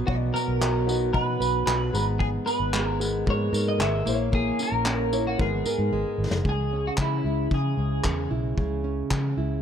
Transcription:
Already playing: F#3 B3 D#4 F#4 D#5
0.06 B1 B2 B3 F#4 D5, kick
0.15 D#5
0.34 B3 A#4, tambourine
0.48 B1
0.61 F#3, clap
0.87 B3 D#4 F#4 D#5, tambourine
1.13 B2 B3 F#4 B4 D#5, kick
1.40 B1 B4, tambourine
1.66 B1 F#3 B4, clap
1.93 G#1 G#2 G#3 B3 A#5, tambourine
2.19 G#2 G#4, kick
2.46 B3 B4, tambourine
2.60 G#1
2.74 G#3, clap
2.83 A#4
2.99 G#3 B3 A#4, tambourine
3.26 G#2 G#3 A#3 A#4, kick
3.30 B3 C#5
3.53 G#2 A#4, tambourine
3.69 D#5
3.78 G#1 G#3 E5, clap
4.05 A#1 A#3 E4 C5, tambourine
4.14 C#5
4.32 A#3 G#4, kick
4.59 C#4 A#4, tambourine
4.72 A#1
4.86 C#4, clap
5.11 A#3 E4 C#5, tambourine
5.27 F#4
5.38 G#1 G#2 G#3 B3 G#4 A#4, kick
5.65 A#4, muted fingered electric bass stroke, tambourine
5.78 G#2
5.92 G#1 G#3
6.18 G#1
6.31 F#1, snare
6.45 C#2 C#3 G#4, kick
6.73 C#4
6.87 F#4
6.98 C#3 G#3 E4, kick, clap
7.24 C#2 E4
7.51 C#3 G#4, kick
7.77 C#2 C#4
8.04 E2 G#3, kick, clap
8.31 B1 E4
8.58 C#2 C#3 G#4, kick
8.84 C#4
9.11 C#3 G#3, kick, clap
9.37 C#2 E4

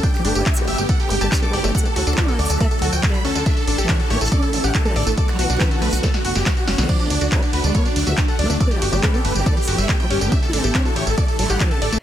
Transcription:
0.03 D3 A3 B3 D4 G4 G5, kick, closed hi-hat, tambourine
0.14 G4, closed hi-hat, tambourine
0.25 G1 D4 G4, open hi-hat
0.35 G1 G4, closed hi-hat, tambourine
0.46 D4 E5, kick, clap, closed hi-hat, tambourine
0.57 F#4 G4, closed hi-hat, tambourine
0.67 G1 G4 E5, open hi-hat
0.78 G1 G4, closed hi-hat, tambourine
0.89 A4 F#5, kick, closed hi-hat, tambourine
1.00 G4, closed hi-hat, tambourine
1.10 G1 G4, open hi-hat
1.21 G1 G4 A5, closed hi-hat, tambourine
1.32 D4 G4, kick, clap, closed hi-hat, tambourine
1.43 A4 D6, closed hi-hat, tambourine
1.53 G1 G4 D5, open hi-hat
1.64 G1 A3 G4, closed hi-hat, tambourine
1.75 F#3 A3 F#4 A4 F#5, kick, closed hi-hat, tambourine
1.85 A4, closed hi-hat, tambourine
1.96 D2 F#4 A4, open hi-hat
2.07 D2 D4 A4, closed hi-hat, tambourine
2.17 C#4 D5, kick, clap, closed hi-hat, tambourine
2.28 A4, closed hi-hat, tambourine
2.39 D2 A3 D5, open hi-hat
2.50 D2 A4, closed hi-hat, tambourine
2.60 A4 E5, kick, closed hi-hat, tambourine
2.71 A4, closed hi-hat, tambourine
2.82 D2 F#4 A4, open hi-hat
2.92 D2 G5, tambourine
3.03 A4, kick, clap, closed hi-hat, tambourine
3.14 B5, closed hi-hat, tambourine
3.25 D2 C#4 A4, open hi-hat
3.35 D2 D3 A4, closed hi-hat, tambourine
3.46 D3 E3 D4 E4 E5, kick, closed hi-hat, tambourine
3.57 A4, closed hi-hat, tambourine
3.67 A1 D4 A4, open hi-hat
3.78 A1 G4 A4, closed hi-hat, tambourine
3.89 D4 C#5, kick, clap, closed hi-hat, tambourine
4.00 F#4 A4, closed hi-hat, tambourine
4.10 A1 G4 C#5, open hi-hat
4.21 A1 A4, closed hi-hat, tambourine
4.32 A4 D5, kick, closed hi-hat, tambourine
4.42 A4, closed hi-hat, tambourine
4.53 A1 A4, open hi-hat
4.64 A1 G4 F#5, closed hi-hat, tambourine
4.75 D4 A4, kick, clap, closed hi-hat, tambourine
4.85 A4 A5, closed hi-hat, tambourine
4.96 A1 A4 D5, open hi-hat
5.07 A1 A3 A4, closed hi-hat, tambourine
5.17 D3 B3 F#4 A4 D5, kick, closed hi-hat, tambourine
5.28 F#4, closed hi-hat, tambourine
5.39 B1 F#4, open hi-hat
5.50 B1 D4 F#4, closed hi-hat, tambourine
5.60 C#4 B4, kick, clap, closed hi-hat, tambourine
5.71 F#4 A4, closed hi-hat, tambourine
5.82 B1 A3 B4, open hi-hat
5.93 B1 F#4, closed hi-hat, tambourine
6.03 A4, kick, snare, closed hi-hat, tambourine
6.14 F#4, snare, closed hi-hat, tambourine
6.25 F#1 F#4, open hi-hat
6.35 F#1 G4, snare, closed hi-hat, tambourine
6.46 F#4, kick, snare, clap, closed hi-hat, tambourine
6.57 F#4, closed hi-hat, tambourine
6.68 F#1 C#4 F#4, snare, open hi-hat
6.78 B1 D3 F#4, snare, tambourine
6.89 D3 F#3 A3 D4 F#4 D5, kick, closed hi-hat, tambourine, crash
7.00 D4, closed hi-hat, tambourine
7.10 D2 D4, open hi-hat, ride
7.21 D2 D4 F#4, closed hi-hat, tambourine
7.32 D4 B4, kick, clap, closed hi-hat, tambourine
7.43 D4 F#4, closed hi-hat, tambourine
7.53 D2 F#4 B4, open hi-hat, ride
7.64 D2 D4, closed hi-hat, tambourine
7.75 A4 C#5, kick, closed hi-hat, tambourine
7.85 D4, closed hi-hat, tambourine
7.96 D2 D4, open hi-hat, ride
8.07 D2 F#4 E5, closed hi-hat, tambourine
8.18 D4, kick, clap, closed hi-hat, tambourine
8.28 A4 F#5, closed hi-hat, tambourine
8.39 D2 D4 D5, open hi-hat, ride
8.50 D2 A3 D4, closed hi-hat, tambourine
8.60 B3 G4 A4 D5, kick, closed hi-hat, tambourine
8.71 G4, closed hi-hat, tambourine
8.82 G1 F#4 G4, open hi-hat, ride
8.92 G1 D4 G4, closed hi-hat, tambourine
9.03 C#4 B4, kick, clap, closed hi-hat, tambourine
9.14 G4 A4, closed hi-hat, tambourine
9.25 G1 A3 B4, open hi-hat, ride
9.35 G1 G4, closed hi-hat, tambourine
9.46 A4 D5, kick, closed hi-hat, tambourine
9.57 G4, closed hi-hat, tambourine
9.67 G1 F#4 G4, open hi-hat, ride
9.78 G1 E5, closed hi-hat, tambourine
9.89 G4, kick, clap, closed hi-hat, tambourine
10.00 G5, closed hi-hat, tambourine
10.10 G1 C#4 G4, open hi-hat, ride
10.21 G1 D3 G4, closed hi-hat, tambourine
10.32 E3 D4 E4 E5, kick, closed hi-hat, tambourine
10.43 A4, closed hi-hat, tambourine
10.53 A1 D4 A4, open hi-hat, ride
10.64 A1 G4 A4, closed hi-hat, tambourine
10.75 D4 C#5, kick, clap, closed hi-hat
10.85 F#4 A4, closed hi-hat, tambourine
10.96 A1 G4 C#5, open hi-hat, ride
11.07 A1 A4, closed hi-hat, tambourine
11.17 A4 D5, kick, closed hi-hat, tambourine
11.28 A4, closed hi-hat, tambourine
11.39 A1 A4, open hi-hat, ride
11.50 A1 G4 F#5, closed hi-hat, tambourine
11.60 D4 A4, kick, clap, closed hi-hat, tambourine
11.71 A4 A5, closed hi-hat, tambourine
11.82 A1 A4 D5, open hi-hat, ride
11.92 A1 A3 A4, closed hi-hat, tambourine

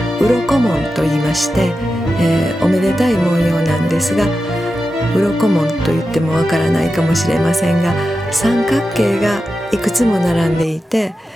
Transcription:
Already playing: A#2 D4 F4 A#4 D5 F5
0.20 A#1 F4 A#4 F5
0.47 A#1 D4 F4 D5
0.65 E4 E5
0.74 A#1 A#4
0.83 D4 D5
1.00 A#1 D4 A#4 D5
1.27 A#1 F4
1.53 A#1 C4 A#4 C5
1.79 A#1 A#3 A#4
1.89 G2
1.93 D4
1.98 G4
2.03 G1 B4 D5 E5
2.07 G2 E4 B4 D5 E5
2.33 G1 B4 C5
2.59 G1 D4 G4 D5
2.78 C4 C5
2.86 G1 B4
2.95 D4 D5
3.13 G1 E4 B4 E5
3.40 G1 D4 G4 D5
3.67 G1 B3 B4
3.84 C4 C5
3.89 C4
3.94 G1 B4
4.03 A#2 D4 D5
4.07 D4
4.12 F4
4.17 A#1 A#4 D5
4.21 D4 A#4 D5
4.46 A#1 F4 A#4 F5
4.73 A#1 D4 F4 D5
4.91 E4 E5
5.01 A#1 A#4
5.08 D4 D5
5.26 A#1 D4 A#4 D5
5.31 D5
5.53 A#1 F4
5.78 A#1 C4 A#4 C5
6.05 A#1 A#3 A#4
6.13 G2
6.18 D4
6.22 G4
6.27 B4
6.31 G1 G4 B4 D5 G5
6.58 G1 B4
6.84 G1 F#4 G4 D5 F#5
6.99 E4 E5
7.06 G1 E4
7.11 B4
7.18 F#4 F#5
7.36 G1 G4 B4 G5
7.61 G1 F#4 G4 F#5
7.87 G1 G4 B4 G5
8.15 G1 B4
8.23 A#2
8.27 D4 A4 A5
8.32 F4
8.37 A#4 G5
8.41 A#1 G4 A#4 C5 G5
8.68 A#1 A#4
8.93 A#1 F4 F5
9.12 E4 E5
9.20 A#1 A#4
9.28 F4 F5
9.32 F4
9.46 A#1 G4 A#4 G5
9.73 A#1 F4 F5
9.99 A#1 G4 A#4 G5
10.26 A#1 A#4
10.34 G2 F5
10.39 D4 F4 F5
10.44 G4
10.48 G1 B4 D5 E5
10.52 E4 B4 D5 E5

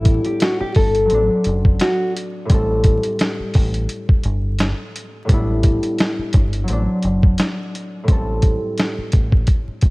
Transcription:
Already playing: A1 A2 G3 B3 D4 E4
0.05 kick, closed hi-hat
0.25 G4, closed hi-hat
0.40 F#4, snare, closed hi-hat
0.60 G4, muted fingered electric bass stroke
0.75 G1 A4, kick, open hi-hat
0.95 closed hi-hat
1.06 F#3
1.10 A1 C4, closed hi-hat
1.14 D4
1.31 muted fingered electric bass stroke
1.44 F#1, closed hi-hat
1.65 kick
1.79 F#4, snare, closed hi-hat
2.17 closed hi-hat
2.45 A2 G3
2.50 A1 C4, kick, closed hi-hat
2.54 A4
2.84 kick, closed hi-hat
3.03 closed hi-hat
3.19 snare, closed hi-hat
3.40 muted fingered electric bass stroke
3.54 A1, kick, open hi-hat
3.74 closed hi-hat
3.89 closed hi-hat
4.09 muted fingered electric bass stroke, kick
4.24 G1, closed hi-hat
4.59 snare, closed hi-hat
4.96 closed hi-hat
5.25 A2 G3
5.29 A1 B3 D4, kick, closed hi-hat
5.33 E4
5.63 kick, closed hi-hat
5.83 closed hi-hat
5.98 snare, closed hi-hat
6.19 muted fingered electric bass stroke
6.33 G1, kick, closed hi-hat
6.53 closed hi-hat
6.64 F#3
6.68 A1 C4, closed hi-hat
6.72 D4
6.89 muted fingered electric bass stroke
7.02 F#1, closed hi-hat
7.23 kick
7.38 snare, closed hi-hat
7.75 closed hi-hat
8.03 A2 G3
8.08 A1 C4 A4, kick, closed hi-hat
8.42 kick, closed hi-hat
8.78 snare, closed hi-hat
8.98 muted fingered electric bass stroke
9.12 A1, kick, closed hi-hat
9.32 kick
9.47 kick, closed hi-hat
9.68 muted fingered electric bass stroke
9.81 G1, kick, closed hi-hat

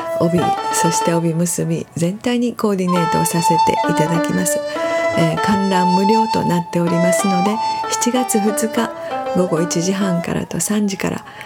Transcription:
0.00 E4 E5
0.38 G4 A4 A5
0.45 G5
0.56 A4 A5
0.62 A4 A5
0.71 A4
0.77 A4
0.84 A4
0.94 A4
1.01 A4
2.87 C6
2.94 A4 A5
3.50 G4
3.77 E5
3.84 D4 D5
4.06 E4
4.14 D4 D5
4.75 E4 E5
4.84 E4
4.91 E4
4.98 E4
5.04 E4
5.13 E4
5.20 E4
5.36 A4 A5
6.87 E4
6.91 E5
7.19 G4 G5
7.46 C6
7.53 A5
7.60 E4
7.84 A4 A5
8.08 A5
8.15 G4 G5
8.47 D4 D5
8.76 E4 E5
8.87 D5
8.92 E5
9.10 C4 C5
9.16 D5
9.24 C4 C5
9.48 E5
9.55 D4 D5
10.01 E4 E5

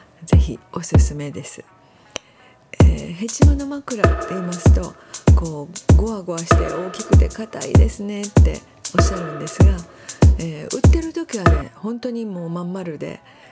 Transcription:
0.33 kick
0.95 kick
2.80 kick, open hi-hat, shaker
2.98 shaker
3.29 open hi-hat, shaker
3.42 kick, open hi-hat, shaker
3.60 shaker
3.90 open hi-hat, shaker
4.04 kick, snare, open hi-hat, shaker
4.21 shaker
4.52 open hi-hat, shaker
4.66 kick, open hi-hat, shaker
4.83 shaker
5.14 open hi-hat, shaker
5.27 kick, open hi-hat, shaker
5.45 shaker
5.76 open hi-hat, shaker
5.89 kick, open hi-hat, shaker
6.07 shaker
6.38 open hi-hat, shaker
6.51 kick, snare, open hi-hat, shaker
6.69 shaker
6.99 open hi-hat, shaker
7.13 kick, open hi-hat, shaker
7.31 shaker
7.61 open hi-hat, shaker
7.75 kick, open hi-hat, shaker
7.92 shaker
8.23 open hi-hat, shaker
8.37 kick, open hi-hat, shaker
8.54 shaker
8.85 open hi-hat, shaker
8.98 kick, snare, open hi-hat, shaker
9.16 shaker
9.47 open hi-hat, shaker
9.60 kick, open hi-hat, shaker
9.78 shaker
10.09 open hi-hat, shaker
10.22 kick, open hi-hat, shaker
10.40 shaker
10.71 open hi-hat, shaker
10.84 kick, open hi-hat, shaker
11.02 shaker
11.33 open hi-hat, shaker
11.46 kick, snare, open hi-hat, shaker

